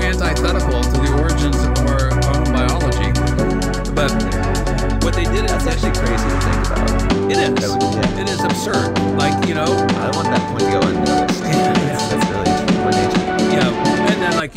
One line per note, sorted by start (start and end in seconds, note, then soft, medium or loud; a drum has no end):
0.00 3.36 B1 medium
0.00 3.35 B2 medium
0.00 3.36 F#3 medium
0.00 3.36 B3 medium
0.00 3.36 D4 medium
0.00 3.37 F#4 medium
0.00 closed hi-hat soft
0.00 shaker soft
0.13 closed hi-hat soft
0.13 shaker soft
0.25 0.57 B3 medium
0.25 0.57 D4 medium
0.25 0.57 F#4 medium
0.25 0.57 D5 medium
0.25 0.57 F#5 loud
0.25 closed hi-hat soft
0.25 shaker soft
0.36 closed hi-hat medium
0.36 shaker medium
0.48 closed hi-hat soft
0.48 shaker soft
0.60 0.86 B3 medium
0.60 0.86 D4 medium
0.60 0.86 F#4 medium
0.60 0.86 D5 medium
0.60 0.86 A5 medium
0.60 closed hi-hat soft
0.60 shaker soft
0.71 closed hi-hat soft
0.83 closed hi-hat medium
0.83 shaker medium
0.94 1.21 B3 medium
0.94 1.21 D4 medium
0.94 1.21 F#4 medium
0.94 1.21 D5 medium
0.94 1.21 A5 medium
0.94 closed hi-hat soft
0.94 shaker soft
1.06 closed hi-hat soft
1.06 shaker soft
1.18 closed hi-hat soft
1.29 1.46 B3 medium
1.29 1.46 D4 medium
1.29 1.46 F#4 medium
1.29 1.46 D5 medium
1.29 1.46 F#5 medium
1.29 closed hi-hat medium
1.29 shaker medium
1.41 closed hi-hat soft
1.41 shaker soft
1.53 1.73 B3 medium
1.53 1.73 D4 medium
1.53 1.73 F#4 medium
1.53 1.73 D5 medium
1.53 1.73 F#5 medium
1.53 closed hi-hat soft
1.53 shaker soft
1.64 closed hi-hat soft
1.76 1.92 B3 medium
1.76 1.92 D4 medium
1.76 1.92 F#4 medium
1.76 1.92 D5 medium
1.76 1.92 F#5 medium
1.76 closed hi-hat medium
1.76 shaker medium
1.87 closed hi-hat soft
1.87 shaker soft
1.99 closed hi-hat soft
1.99 shaker soft
2.11 2.43 B3 medium
2.11 2.43 D4 medium
2.11 2.43 F#4 medium
2.11 2.43 D5 medium
2.11 2.43 F#5 loud
2.11 closed hi-hat soft
2.11 shaker soft
2.22 closed hi-hat medium
2.22 shaker medium
2.34 closed hi-hat soft
2.34 shaker soft
2.45 2.72 B3 medium
2.45 2.72 D4 medium
2.45 2.72 F#4 medium
2.45 2.72 D5 medium
2.45 2.72 A5 medium
2.45 closed hi-hat soft
2.45 shaker soft
2.57 closed hi-hat soft
2.69 closed hi-hat medium
2.69 shaker medium
2.80 3.07 B3 medium
2.80 3.07 D4 medium
2.80 3.07 F#4 medium
2.80 3.07 D5 medium
2.80 3.07 A5 medium
2.80 closed hi-hat soft
2.80 shaker soft
2.92 closed hi-hat soft
2.92 shaker soft
3.04 closed hi-hat soft
3.15 3.32 B3 medium
3.15 3.32 D4 medium
3.15 3.32 F#4 medium
3.15 3.32 D5 medium
3.15 3.32 F#5 medium
3.15 closed hi-hat medium
3.15 shaker medium
3.27 closed hi-hat soft
3.27 shaker soft
3.38 7.09 F#1 medium
3.38 7.07 F#3 medium
3.38 7.08 A3 medium
3.38 3.59 A3 medium
3.38 3.59 C#4 medium
3.38 7.08 C#4 medium
3.38 3.59 F#4 medium
3.38 7.09 F#4 medium
3.38 3.59 C#5 medium
3.38 3.59 F#5 medium
3.38 closed hi-hat soft
3.38 shaker soft
3.50 closed hi-hat soft
3.62 3.78 A3 medium
3.62 3.78 C#4 medium
3.62 3.78 F#4 medium
3.62 3.78 C#5 medium
3.62 3.78 F#5 medium
3.62 closed hi-hat medium
3.62 shaker medium
3.74 closed hi-hat medium
3.74 shaker soft
3.85 closed hi-hat soft
3.85 shaker soft
3.97 4.29 A3 medium
3.97 4.29 C#4 medium
3.97 4.29 F#4 medium
3.97 4.29 C#5 medium
3.97 4.29 F#5 loud
3.97 closed hi-hat soft
3.97 shaker soft
4.08 closed hi-hat medium
4.08 shaker medium
4.20 closed hi-hat soft
4.20 shaker soft
4.32 4.58 A3 medium
4.32 4.58 C#4 medium
4.32 4.58 F#4 medium
4.32 4.58 C#5 medium
4.32 4.58 A5 medium
4.32 closed hi-hat medium
4.32 shaker soft
4.43 closed hi-hat soft
4.55 closed hi-hat medium
4.55 shaker medium
4.67 4.93 A3 medium
4.67 4.93 C#4 medium
4.67 4.93 F#4 medium
4.67 4.93 C#5 medium
4.67 4.93 A5 medium
4.67 closed hi-hat soft
4.67 shaker soft
4.78 closed hi-hat soft
4.78 shaker soft
4.90 closed hi-hat soft
5.01 5.18 A3 medium
5.01 5.18 C#4 medium
5.01 5.18 F#4 medium
5.01 5.18 C#5 medium
5.01 5.18 F#5 medium
5.01 closed hi-hat medium
5.01 shaker medium
5.13 closed hi-hat soft
5.13 shaker soft
5.25 5.45 A3 medium
5.25 5.45 C#4 medium
5.25 5.45 F#4 medium
5.25 5.45 C#5 medium
5.25 5.45 F#5 medium
5.25 closed hi-hat soft
5.25 noise sweep medium
5.25 shaker soft
5.36 closed hi-hat soft
5.36 shaker soft
5.48 5.65 A3 medium
5.48 5.65 C#4 medium
5.48 5.65 F#4 medium
5.48 5.65 C#5 medium
5.48 5.65 F#5 medium
5.48 closed hi-hat medium
5.48 shaker medium
5.60 closed hi-hat medium
5.60 shaker soft
5.71 closed hi-hat soft
5.71 shaker soft
5.83 6.15 A3 medium
5.83 6.15 C#4 medium
5.83 6.15 F#4 medium
5.83 6.15 C#5 medium
5.83 6.15 F#5 loud
5.83 closed hi-hat soft
5.83 shaker soft
5.95 closed hi-hat medium
5.95 shaker medium
6.06 closed hi-hat medium
6.06 shaker soft
6.18 6.39 A3 medium
6.18 6.39 C#4 medium
6.18 6.39 F#4 medium
6.18 6.39 C#5 medium
6.18 6.39 A5 medium
6.18 closed hi-hat soft
6.18 shaker soft
6.29 closed hi-hat soft
6.29 shaker soft
6.41 6.57 A3 medium
6.41 6.57 C#4 medium
6.41 6.57 F#4 medium
6.41 6.57 C#5 medium
6.41 6.57 A5 loud
6.41 closed hi-hat medium
6.41 shaker medium
6.53 closed hi-hat medium
6.53 shaker soft
6.64 closed hi-hat medium
6.64 shaker soft
6.76 6.86 A3 medium
6.76 6.86 C#4 medium
6.76 6.86 F#4 medium
6.76 6.86 C#5 medium
6.76 6.86 A5 medium
6.76 closed hi-hat soft
6.76 shaker soft
6.88 7.08 A3 medium
6.88 7.08 C#4 medium
6.88 7.08 F#4 medium
6.88 7.08 C#5 medium
6.88 7.08 E5 loud
6.88 closed hi-hat medium
6.88 shaker medium
6.99 closed hi-hat medium
6.99 shaker soft
7.10 7.32 G1 medium
7.10 7.77 G2 medium
7.10 7.78 G3 medium
7.10 7.78 B3 medium
7.10 7.31 B3 medium
7.10 7.31 D4 medium
7.10 7.78 D4 medium
7.10 7.31 G4 medium
7.10 7.78 G4 loud
7.10 7.31 D5 medium
7.10 7.31 G5 medium
7.10 kick loud
7.10 snare soft
7.10 closed hi-hat soft
7.10 riser medium
7.23 closed hi-hat soft
7.34 7.67 G1 medium
7.34 7.51 B3 medium
7.34 7.51 D4 medium
7.34 7.51 G4 medium
7.34 7.51 D5 medium
7.34 7.50 G5 medium
7.34 7.51 G5 medium
7.34 open hi-hat loud
7.46 closed hi-hat medium
7.57 kick loud
7.57 snare soft
7.57 closed hi-hat medium
7.69 8.02 G1 medium
7.69 8.01 B3 loud
7.69 8.01 D4 medium
7.69 8.01 G4 medium
7.69 8.01 D5 medium
7.69 8.01 G5 loud
7.69 closed hi-hat soft
7.80 7.93 G2 medium
7.80 7.93 G3 medium
7.80 7.93 B3 medium
7.80 7.93 D4 medium
7.80 7.94 G4 medium
7.80 open hi-hat loud
7.92 closed hi-hat medium
8.04 8.36 G1 medium
8.04 8.30 B3 medium
8.04 8.30 D4 medium
8.04 8.30 G4 medium
8.04 8.30 D5 medium
8.04 8.30 A5 medium
8.04 kick loud
8.04 snare soft
8.04 closed hi-hat medium
8.15 closed hi-hat soft
8.27 open hi-hat loud
8.39 8.71 G1 medium
8.39 8.65 B3 medium
8.39 8.65 D4 medium
8.39 8.65 G4 medium
8.39 8.65 D5 medium
8.39 8.65 A5 loud
8.39 8.65 A5 medium
8.39 closed hi-hat medium
8.50 kick loud
8.50 snare soft
8.50 closed hi-hat medium
8.62 closed hi-hat soft
8.73 8.95 G1 medium
8.73 8.94 G2 medium
8.73 8.94 G3 medium
8.73 8.94 B3 medium
8.73 8.90 B3 medium
8.73 8.90 D4 medium
8.73 8.94 D4 medium
8.73 8.90 G4 medium
8.73 8.94 G4 loud
8.73 8.90 D5 medium
8.73 8.90 G5 medium
8.73 open hi-hat medium
8.85 closed hi-hat medium
8.96 9.18 G1 medium
8.96 9.63 G2 medium
8.96 9.64 G3 medium
8.96 9.64 B3 medium
8.96 9.17 B3 medium
8.96 9.17 D4 medium
8.96 9.64 D4 medium
8.96 9.17 G4 medium
8.96 9.64 G4 loud
8.96 9.17 D5 medium
8.96 9.17 G5 medium
8.96 kick loud
8.96 snare soft
8.96 closed hi-hat soft
9.09 closed hi-hat soft
9.20 9.53 G1 medium
9.20 9.37 B3 medium
9.20 9.37 D4 medium
9.20 9.37 G4 medium
9.20 9.37 D5 medium
9.20 9.36 G5 medium
9.20 9.37 G5 medium
9.20 open hi-hat loud
9.32 closed hi-hat soft
9.43 kick loud
9.43 snare soft
9.43 closed hi-hat soft
9.55 9.88 G1 medium
9.55 9.87 B3 medium
9.55 9.87 D4 medium
9.55 9.87 G4 medium
9.55 9.87 D5 medium
9.55 9.87 G5 loud
9.55 closed hi-hat soft
9.66 9.79 G2 medium
9.66 9.79 G3 medium
9.66 9.79 B3 medium
9.66 9.79 D4 medium
9.66 9.80 G4 medium
9.66 open hi-hat loud
9.78 closed hi-hat soft
9.90 10.22 G1 medium
9.90 10.16 B3 medium
9.90 10.16 A5 medium
9.90 kick loud
9.90 snare medium
9.90 closed hi-hat soft
10.01 closed hi-hat soft
10.13 open hi-hat loud
10.25 10.57 G2 medium
10.25 10.51 B3 medium
10.25 10.51 D4 medium
10.25 10.51 G4 medium
10.25 10.51 D5 medium
10.25 10.51 A5 loud
10.25 10.51 A5 medium
10.25 closed hi-hat medium
10.36 kick loud
10.36 snare medium
10.36 closed hi-hat medium
10.48 closed hi-hat soft
10.59 10.81 G1 loud
10.59 10.80 G3 medium
10.59 10.80 B3 medium
10.59 10.76 B3 medium
10.59 10.76 D4 medium
10.59 10.80 D4 medium
10.59 10.76 G4 medium
10.59 10.80 G4 medium
10.59 10.76 D5 medium
10.59 10.76 G5 medium
10.59 open hi-hat loud
10.71 closed hi-hat medium
10.81 11.04 D2 medium
10.81 11.49 F#3 medium
10.81 11.50 A3 medium
10.81 11.03 A3 medium
10.81 11.03 D4 medium
10.81 11.50 D4 medium
10.81 11.03 F#4 medium
10.81 11.50 F#4 loud
10.81 11.03 D5 medium
10.81 11.03 F#5 medium
10.81 kick loud
10.81 snare medium
10.81 closed hi-hat soft
10.95 closed hi-hat soft
11.06 11.39 D2 medium
11.06 11.23 A3 medium
11.06 11.23 D4 medium
11.06 11.23 F#4 medium
11.06 11.23 D5 medium
11.06 11.23 F#5 medium
11.06 open hi-hat loud
11.18 closed hi-hat soft
11.29 kick loud
11.29 snare medium
11.29 closed hi-hat soft
11.41 11.74 D2 loud
11.41 11.73 A3 medium
11.41 11.73 D4 medium
11.41 11.73 F#4 medium
11.41 11.73 D5 medium
11.41 11.73 F#5 loud
11.41 closed hi-hat soft
11.52 11.65 F#3 medium
11.52 11.65 A3 medium
11.52 11.65 D4 medium
11.52 11.66 F#4 medium
11.52 open hi-hat loud
11.64 closed hi-hat soft
11.76 12.09 D2 loud
11.76 12.02 A3 medium
11.76 12.02 D4 medium
11.76 12.02 F#4 medium
11.76 12.02 D5 medium
11.76 12.02 A5 medium
11.76 kick loud
11.76 snare medium
11.76 closed hi-hat soft
11.88 closed hi-hat soft
11.99 open hi-hat loud
12.11 12.43 D2 loud
12.11 12.37 A3 medium
12.11 12.37 D4 medium
12.11 12.37 F#4 medium
12.11 12.37 D5 medium
12.11 12.37 A5 loud
12.11 12.37 A5 medium
12.11 closed hi-hat medium
12.22 kick loud
12.22 snare medium
12.22 closed hi-hat soft
12.34 closed hi-hat soft
12.45 12.67 D2 loud
12.45 12.66 F#3 medium
12.45 12.66 A3 medium
12.45 12.62 A3 medium
12.45 12.62 D4 medium
12.45 12.66 D4 medium
12.45 12.62 F#4 medium
12.45 12.66 F#4 medium
12.45 12.62 D5 medium
12.45 12.62 F#5 medium
12.45 open hi-hat loud
12.57 closed hi-hat soft
12.68 12.90 D2 medium
12.68 13.35 F#3 medium
12.68 13.36 A3 medium
12.68 12.89 A3 medium
12.68 12.89 D4 medium
12.68 13.36 D4 medium
12.68 12.89 F#4 medium
12.68 13.37 F#4 loud
12.68 12.89 D5 medium
12.68 12.89 F#5 medium
12.68 kick loud
12.68 snare medium
12.68 closed hi-hat soft
12.81 closed hi-hat soft
12.92 13.25 D2 medium
12.92 13.09 A3 medium
12.92 13.09 D4 medium
12.92 13.09 F#4 medium
12.92 13.09 D5 medium
12.92 13.09 F#5 medium
12.92 open hi-hat loud
13.04 closed hi-hat soft
13.16 kick loud
13.16 snare medium
13.16 closed hi-hat soft
13.27 13.60 D2 medium
13.27 13.59 A3 medium
13.27 13.59 D4 medium
13.27 13.59 F#4 medium
13.27 13.59 D5 medium
13.27 13.59 F#5 loud
13.27 closed hi-hat soft
13.38 13.51 F#3 medium
13.38 13.51 A3 medium
13.38 13.51 D4 medium
13.38 13.52 F#4 medium
13.38 open hi-hat loud
13.50 closed hi-hat soft
13.62 13.83 D2 loud
13.62 13.83 A5 medium
13.62 kick loud
13.62 snare medium
13.62 closed hi-hat soft
13.74 closed hi-hat soft
13.84 14.18 D2 loud
13.84 14.40 F#3 medium
13.84 14.40 A3 medium
13.84 14.02 A3 medium
13.84 14.02 D4 medium
13.84 14.40 D4 medium
13.84 14.02 F#4 medium
13.84 14.40 F#4 medium
13.84 14.02 D5 medium
13.84 14.02 A5 loud
13.84 open hi-hat loud
13.97 closed hi-hat soft
14.08 kick loud
14.08 snare medium
14.08 closed hi-hat soft
14.20 14.29 D2 medium
14.20 14.30 A3 medium
14.20 14.30 D4 medium
14.20 14.30 F#4 medium
14.20 14.30 D5 medium
14.20 14.30 A5 loud
14.20 closed hi-hat soft
14.32 14.40 D2 medium
14.32 14.40 A3 medium
14.32 14.40 D4 medium
14.32 14.40 F#4 medium
14.32 14.40 D5 medium
14.32 14.40 E5 loud
14.32 open hi-hat loud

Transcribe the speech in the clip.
antithetical to the origins of our own biology. But what they did that's actually crazy to think about. It is. yeah. It is absurd. Like you know. I don't want that point to go unnoticed. Yeah, that's, yeah. That's really interesting. We're nature. Yeah, and uh, like